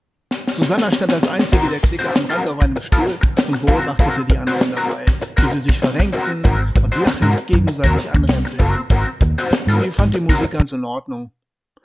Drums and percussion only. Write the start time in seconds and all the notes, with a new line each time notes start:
0.31 snare
0.47 snare
0.62 snare
0.78 snare
0.93 snare
1.09 snare
1.23 snare
1.39 snare
1.53 kick, crash
1.84 kick, closed hi-hat
2.15 snare, closed hi-hat
2.47 closed hi-hat
2.61 kick, closed hi-hat
2.76 closed hi-hat
2.92 kick
3.07 snare, closed hi-hat
3.23 kick
3.37 snare, closed hi-hat
3.54 snare, closed hi-hat
3.67 kick, closed hi-hat
3.99 kick, closed hi-hat
4.30 kick, closed hi-hat
4.47 snare
4.61 snare, closed hi-hat
4.91 closed hi-hat
5.08 kick, snare
5.22 closed hi-hat
5.38 kick, snare
5.53 closed hi-hat
5.69 kick, snare
5.82 snare, closed hi-hat
6.00 kick, snare, closed hi-hat
6.13 closed hi-hat
6.45 kick, closed hi-hat
6.76 kick, closed hi-hat
7.07 snare, closed hi-hat
7.38 closed hi-hat
7.53 kick
7.68 closed hi-hat
7.84 kick
7.98 snare, closed hi-hat
8.14 kick
8.27 snare, closed hi-hat
8.46 snare
8.59 kick, closed hi-hat
8.90 kick, closed hi-hat
9.21 kick, closed hi-hat
9.38 snare
9.52 snare, closed hi-hat
9.83 closed hi-hat
9.98 kick, snare, closed hi-hat
10.14 closed hi-hat
10.29 kick, snare
10.43 closed hi-hat
10.60 kick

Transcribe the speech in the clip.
Susanna stand als einzige der Clique am Rand auf einem Stuhl und beobachtete die anderen dabei, wie sie sich verrenkten und lachend gegenseitig anrempelten. Sie fand die Musik ganz in Ordnung,